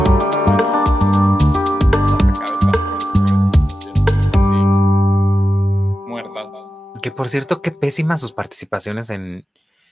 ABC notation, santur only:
X:1
M:4/4
L:1/16
Q:"Swing 16ths" 1/4=112
K:Gm
V:1 name="Santur"
G, G, G, B,2 D z D4 G z2 D z | z16 | G,2 z12 z2 | z16 |]